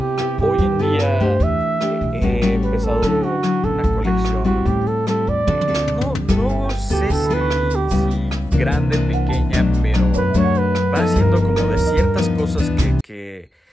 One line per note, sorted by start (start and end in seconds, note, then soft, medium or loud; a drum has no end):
0.00 0.57 C3 soft
0.00 0.18 B3 medium
0.00 0.18 E4 medium
0.00 0.19 G4 medium
0.00 0.40 G4 medium
0.18 0.76 B3 soft
0.18 0.77 E4 soft
0.18 0.77 G4 soft
0.18 cross-stick medium
0.18 closed hi-hat soft
0.38 0.57 G2 medium
0.38 0.84 G4 medium
0.38 kick soft
0.38 closed hi-hat soft
0.58 1.36 G2 medium
0.58 1.38 G2 soft
0.58 kick medium
0.58 closed hi-hat soft
0.79 1.17 B3 medium
0.79 1.17 E4 soft
0.79 1.17 G4 medium
0.79 1.04 A4 medium
0.79 closed hi-hat soft
0.99 1.25 B4 medium
0.99 cross-stick medium
0.99 closed hi-hat soft
1.20 1.78 A3 medium
1.20 1.78 D4 soft
1.20 1.78 G4 medium
1.20 1.45 C5 medium
1.20 kick soft
1.20 closed hi-hat soft
1.40 1.59 E2 medium
1.40 2.20 E3 soft
1.40 2.23 E5 medium
1.40 kick medium
1.40 closed hi-hat soft
1.60 closed hi-hat soft
1.81 2.08 A3 soft
1.81 2.09 D4 soft
1.81 2.09 G4 medium
1.81 cross-stick medium
1.81 closed hi-hat soft
2.01 2.20 B1 medium
2.01 kick soft
2.01 closed hi-hat soft
2.21 2.99 A1 medium
2.21 3.01 A2 medium
2.21 2.34 G3 medium
2.21 2.34 C#4 soft
2.21 2.34 F#4 medium
2.21 kick medium
2.21 closed hi-hat soft
2.42 3.00 G3 medium
2.42 3.00 C#4 medium
2.42 3.00 F#4 medium
2.42 cross-stick medium
2.42 closed hi-hat soft
2.62 2.85 B4 medium
2.62 closed hi-hat soft
2.82 3.26 A4 medium
2.82 kick soft
2.82 closed hi-hat soft
3.02 3.22 D2 medium
3.02 3.82 D3 soft
3.02 3.40 F#3 soft
3.02 3.41 C#4 soft
3.02 3.41 E4 medium
3.02 kick medium
3.02 cross-stick soft
3.02 closed hi-hat soft
3.23 3.66 F#4 medium
3.23 closed hi-hat soft
3.43 4.01 F#3 soft
3.43 4.01 C#4 soft
3.43 4.02 E4 soft
3.43 cross-stick soft
3.43 closed hi-hat soft
3.64 3.83 A1 medium
3.64 4.05 A4 medium
3.64 kick soft
3.64 closed hi-hat soft
3.84 4.61 A1 medium
3.84 4.64 A2 soft
3.84 kick medium
3.84 closed hi-hat soft
4.04 4.42 F#3 medium
4.04 4.42 C#4 soft
4.04 4.42 E4 medium
4.04 4.43 F#4 medium
4.04 closed hi-hat soft
4.25 cross-stick soft
4.25 closed hi-hat soft
4.44 5.03 G3 medium
4.44 5.03 C4 soft
4.44 5.03 E4 medium
4.44 4.68 F#4 medium
4.44 kick soft
4.44 closed hi-hat soft
4.65 4.84 A1 medium
4.65 5.45 A2 soft
4.65 4.89 G4 medium
4.65 kick medium
4.65 closed hi-hat soft
4.86 5.07 A4 medium
4.86 closed hi-hat soft
5.07 5.46 G3 soft
5.07 5.46 C4 soft
5.07 5.46 E4 soft
5.07 5.31 A4 medium
5.07 cross-stick medium
5.07 closed hi-hat soft
5.27 5.46 E2 medium
5.27 6.09 D5 medium
5.27 kick soft
5.27 closed hi-hat soft
5.47 6.24 D2 medium
5.47 6.26 D3 soft
5.47 5.64 C4 soft
5.47 5.64 F#4 soft
5.47 5.65 A4 soft
5.47 kick soft
5.47 high tom soft
5.61 high tom soft
5.68 6.25 C4 soft
5.68 6.26 F#4 medium
5.68 6.26 A4 medium
5.74 snare soft
5.88 mid tom soft
6.01 floor tom medium
6.15 floor tom soft
6.28 6.85 G1 medium
6.28 7.08 G3 soft
6.28 6.69 B3 soft
6.28 6.69 E4 soft
6.28 6.70 A4 medium
6.28 kick medium
6.28 cross-stick medium
6.28 closed hi-hat medium
6.28 shaker medium
6.49 7.23 E5 soft
6.49 closed hi-hat soft
6.49 shaker soft
6.64 7.09 G5 soft
6.69 cross-stick medium
6.69 closed hi-hat soft
6.89 7.08 D2 medium
6.89 7.27 B3 medium
6.89 7.27 E4 medium
6.89 7.14 G4 medium
6.89 7.27 A4 medium
6.89 closed hi-hat soft
6.89 shaker medium
7.09 7.87 D2 medium
7.09 7.89 D3 medium
7.09 7.35 A4 medium
7.09 7.84 G5 soft
7.09 kick medium
7.09 closed hi-hat medium
7.09 shaker medium
7.25 7.97 B5 soft
7.30 7.88 B3 medium
7.30 7.88 E4 medium
7.30 7.88 A4 medium
7.30 7.77 B4 loud
7.30 closed hi-hat soft
7.30 shaker soft
7.41 8.10 C#6 soft
7.50 cross-stick medium
7.50 closed hi-hat soft
7.71 closed hi-hat soft
7.71 shaker medium
7.75 8.14 G4 medium
7.91 8.48 C#2 medium
7.91 8.70 C#3 soft
7.91 8.49 G3 medium
7.91 8.49 B3 medium
7.91 8.49 E4 medium
7.91 kick medium
7.91 closed hi-hat medium
7.91 shaker medium
8.11 closed hi-hat soft
8.11 shaker soft
8.31 cross-stick medium
8.31 closed hi-hat soft
8.52 8.71 C#2 medium
8.52 8.90 E3 medium
8.52 8.90 A#3 medium
8.52 8.90 D4 medium
8.52 kick soft
8.52 closed hi-hat soft
8.52 shaker medium
8.72 9.49 C2 medium
8.72 9.51 C3 medium
8.72 kick medium
8.72 closed hi-hat medium
8.72 shaker medium
8.92 9.50 E3 medium
8.92 9.50 A#3 medium
8.92 9.50 D4 medium
8.92 cross-stick medium
8.92 closed hi-hat soft
8.92 shaker soft
9.13 9.70 F#5 soft
9.13 closed hi-hat soft
9.29 9.83 A5 soft
9.33 kick medium
9.33 closed hi-hat soft
9.33 shaker medium
9.53 10.10 B1 medium
9.53 10.33 B2 soft
9.53 9.80 F#3 medium
9.53 9.80 A3 soft
9.53 9.80 D4 medium
9.53 kick medium
9.53 cross-stick medium
9.53 closed hi-hat medium
9.53 shaker medium
9.73 closed hi-hat soft
9.73 shaker soft
9.94 10.31 F#3 soft
9.94 10.32 A3 soft
9.94 10.32 D4 medium
9.94 cross-stick medium
9.94 closed hi-hat soft
10.14 10.33 F#2 medium
10.14 10.39 B4 medium
10.14 10.89 C#5 soft
10.14 closed hi-hat soft
10.14 shaker medium
10.29 11.01 E5 soft
10.34 11.12 F#2 medium
10.34 11.14 F#2 medium
10.34 10.75 F#3 medium
10.34 10.75 A3 medium
10.34 10.75 D4 medium
10.34 10.60 C#5 medium
10.34 kick medium
10.34 closed hi-hat medium
10.34 shaker medium
10.44 11.14 F#5 soft
10.54 11.01 B4 loud
10.54 closed hi-hat soft
10.54 shaker soft
10.75 cross-stick medium
10.75 closed hi-hat soft
10.95 11.53 F3 medium
10.95 11.54 B3 medium
10.95 11.54 D#4 medium
10.95 closed hi-hat soft
10.95 shaker medium
11.00 11.22 A4 medium
11.15 11.73 G1 medium
11.15 11.96 G2 soft
11.15 kick medium
11.15 closed hi-hat medium
11.15 shaker medium
11.21 11.39 A#4 medium
11.36 closed hi-hat soft
11.36 shaker soft
11.41 12.57 A#4 medium
11.56 11.98 F3 soft
11.56 11.98 B3 soft
11.56 11.98 D#4 medium
11.56 12.31 A#4 soft
11.56 cross-stick medium
11.56 closed hi-hat soft
11.72 12.44 C#5 soft
11.77 11.96 D#2 medium
11.77 kick soft
11.77 closed hi-hat soft
11.77 shaker medium
11.87 12.56 D#5 soft
11.97 12.75 D#2 medium
11.97 12.77 G2 medium
11.97 kick medium
11.97 closed hi-hat medium
11.97 shaker medium
12.17 12.55 F3 medium
12.17 12.55 B3 medium
12.17 12.56 D#4 medium
12.17 cross-stick medium
12.17 closed hi-hat soft
12.17 shaker soft
12.38 closed hi-hat soft
12.58 13.01 E3 medium
12.58 13.01 B3 medium
12.58 13.01 D4 medium
12.58 kick medium
12.58 closed hi-hat soft
12.58 shaker medium
12.78 13.01 C2 medium
12.78 13.01 C3 soft
12.78 kick medium
12.78 cross-stick medium
12.78 closed hi-hat medium
12.78 shaker medium